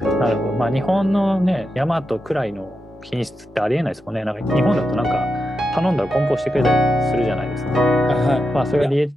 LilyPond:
<<
  \new Staff \with { instrumentName = "Grand piano" } { \time 4/4 \key a \lydian \tempo 4 = 54 <gis' a' cis''>2 r2 | <fis' b' dis''>8 fis''8 gis''8 dis''8 <cis'' dis'' fis''>4 <fis' b' dis''>4 | }
  \new Staff \with { instrumentName = "Grand piano" } { \clef bass \time 4/4 \key a \lydian <a,, e gis cis' dis'>1 | <b,, dis fis cis' dis'>2 <b,, dis fis cis' dis'>4 <b,, dis fis cis' dis'>4 | }
>>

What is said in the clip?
なるほど。まあ日本のね、大和くらいの品質ってありえないですもんね。なんか日本だとなんか頼んだら梱包してくれたりするじゃないですか。あはい。まあそれが理由。